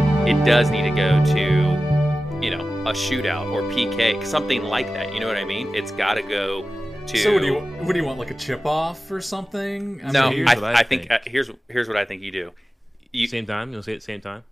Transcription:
0.00 2.09 D2 medium
0.00 0.15 D3 medium
0.00 0.71 G3 soft
0.00 0.71 G4 soft
0.00 2.09 A4 medium
0.00 2.05 D5 soft
0.00 2.06 D5 soft
0.00 2.10 F#5 soft
0.00 1.87 A5 soft
0.00 1.08 B5 soft
0.00 0.28 C#6 soft
0.31 0.55 D4 soft
0.70 0.94 D3 soft
0.70 1.90 F#3 soft
0.70 1.91 F#4 soft
1.11 1.35 D3 medium
1.50 1.74 D3 soft
1.90 2.14 D3 soft
2.29 6.92 G2 soft
2.29 6.92 D4 soft
2.29 2.66 E4 soft
2.29 6.93 G4 soft
2.29 4.61 B4 soft
2.29 6.55 B5 soft
2.29 4.34 D6 soft
2.69 3.07 D4 soft
3.07 3.45 E4 soft
3.07 6.55 C#6 soft
3.46 3.85 D4 soft
3.84 4.64 G4 soft
4.34 5.00 D#6 soft
4.64 5.42 B4 soft
4.64 5.42 E5 soft
5.42 5.81 A4 soft
5.42 6.58 D5 soft
5.81 6.19 G4 soft
6.20 6.58 D4 soft
6.58 6.96 E4 soft
6.58 6.96 C#5 soft
6.96 11.43 D2 soft
6.96 11.39 D4 soft
6.96 7.71 F#4 soft
6.96 7.73 D5 soft
6.96 11.39 F#5 soft
7.74 8.12 B4 soft
7.74 9.28 E5 medium
8.12 8.50 A4 soft
8.51 8.89 F#4 soft
8.90 9.28 G4 soft
9.27 9.65 A4 soft
9.27 10.04 F#5 medium
9.66 10.05 F#4 soft
10.05 10.44 E4 soft
10.05 10.83 A5 soft
10.45 10.84 D4 soft
10.84 11.24 F#4 soft

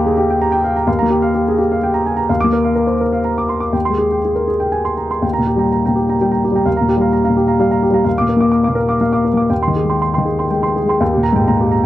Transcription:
0.00 0.84 D#2 medium
0.00 0.89 A#3 soft
0.00 0.17 G4 medium
0.00 0.30 G5 medium
0.00 0.42 A#5 medium
0.06 0.18 G#4 medium
0.17 0.36 G4 medium
0.30 0.48 G5 medium
0.42 0.60 A#5 medium
0.52 0.71 G5 medium
0.64 0.76 F5 soft
0.76 0.88 A#5 medium
0.87 2.25 D#2 medium
0.87 1.06 F5 medium
0.99 1.28 A#3 soft
0.99 1.18 A#5 medium
1.10 1.30 G4 medium
1.22 1.42 F5 medium
1.35 1.54 G4 soft
1.48 1.59 G#4 soft
1.58 1.77 G4 medium
1.72 1.90 F5 soft
1.83 2.01 G5 medium
1.94 2.13 A#5 medium
2.06 2.18 G#5 soft
2.17 2.29 A#5 medium
2.29 3.71 D#2 medium
2.29 2.48 F5 soft
2.40 2.70 A#3 soft
2.40 2.60 D6 medium
2.53 2.72 A#4 soft
2.64 2.83 F5 soft
2.75 2.95 A#4 soft
2.87 3.00 C5 soft
3.01 3.20 A#4 soft
3.12 3.32 F5 soft
3.24 3.44 A#5 soft
3.38 3.57 D6 soft
3.49 3.62 C6 soft
3.60 3.74 D6 soft
3.73 5.19 D#2 soft
3.73 3.94 G5 soft
3.85 4.06 C6 soft
3.89 4.17 G#3 soft
3.98 4.19 G#4 soft
4.12 4.32 G5 soft
4.25 4.45 G#4 soft
4.35 4.49 A#4 soft
4.48 4.68 G#4 soft
4.60 4.81 G5 soft
4.72 4.93 G#5 soft
4.85 5.06 C6 soft
4.97 5.11 A#5 soft
5.11 5.23 C6 soft
5.22 6.62 D#2 soft
5.22 5.32 G5 soft
5.33 5.46 G5 soft
5.33 5.46 A#5 medium
5.38 5.66 A#2 soft
5.47 5.67 G4 soft
5.56 5.82 G3 soft
5.56 5.70 G5 soft
5.56 5.71 A#5 soft
5.72 5.84 A#5 soft
5.85 6.14 A#2 soft
5.85 5.96 G5 soft
5.85 5.96 A#5 soft
5.96 6.15 G4 soft
6.09 6.19 G5 soft
6.09 6.20 A#5 soft
6.21 6.45 G3 soft
6.21 6.30 G5 soft
6.32 6.42 G5 soft
6.32 6.42 A#5 soft
6.45 6.63 G4 soft
6.52 6.67 G3 soft
6.52 6.66 G5 soft
6.56 6.66 A#5 soft
6.66 8.01 D#2 soft
6.66 6.75 F5 soft
6.76 6.88 F5 soft
6.76 6.88 A#5 medium
6.81 7.06 A#2 soft
6.89 7.08 G4 soft
6.97 7.22 G3 soft
7.01 7.12 F5 soft
7.01 7.11 A#5 soft
7.13 7.23 A#5 soft
7.24 7.35 F5 soft
7.24 7.35 A#5 soft
7.29 7.53 A#2 soft
7.37 7.55 G4 soft
7.47 7.58 F5 soft
7.47 7.58 A#5 soft
7.60 7.84 G3 medium
7.60 7.70 F5 medium
7.71 7.82 F5 medium
7.71 7.82 A#5 medium
7.83 8.01 G4 soft
7.91 8.06 G3 soft
7.91 8.03 F5 soft
7.91 8.04 A#5 medium
8.04 9.46 D#2 soft
8.04 8.16 F5 medium
8.17 8.46 A#2 soft
8.17 8.28 F5 soft
8.17 8.28 D6 medium
8.29 8.47 A#4 soft
8.37 8.62 A#3 soft
8.37 8.51 F5 soft
8.37 8.50 D6 medium
8.52 8.63 D6 medium
8.63 8.74 F5 soft
8.63 8.75 D6 soft
8.68 8.94 A#2 soft
8.75 8.95 A#4 medium
8.88 8.99 F5 soft
8.88 8.99 D6 soft
9.01 9.27 A#3 soft
9.01 9.11 F5 soft
9.12 9.24 F5 soft
9.12 9.24 D6 soft
9.25 9.45 A#4 soft
9.34 9.50 A#3 soft
9.34 9.49 F5 soft
9.34 9.49 D6 soft
9.50 10.97 D#2 soft
9.50 9.60 G5 soft
9.62 9.74 G5 soft
9.62 9.74 C6 soft
9.67 9.95 D#3 soft
9.76 9.96 G#4 soft
9.85 10.12 G#3 soft
9.90 10.01 G5 soft
9.90 10.00 C6 soft
10.02 10.13 C6 soft
10.13 10.25 G5 soft
10.13 10.25 C6 soft
10.18 10.45 D#3 soft
10.25 10.46 G#4 soft
10.39 10.49 G5 soft
10.39 10.50 C6 soft
10.50 10.78 G#3 soft
10.50 10.61 G5 soft
10.62 10.74 G5 soft
10.62 10.75 C6 soft
10.76 10.96 G#4 soft
10.85 11.01 G#3 soft
10.85 10.99 G5 soft
10.89 11.00 C6 soft
11.00 11.86 D#2 medium
11.00 11.20 G5 soft
11.13 11.32 G4 soft
11.17 11.42 A#2 soft
11.23 11.43 A#5 medium
11.33 11.48 G#2 soft
11.33 11.55 G5 medium
11.48 11.73 A#2 soft
11.48 11.67 A#5 medium
11.61 11.79 G4 soft
11.72 11.86 A#5 medium

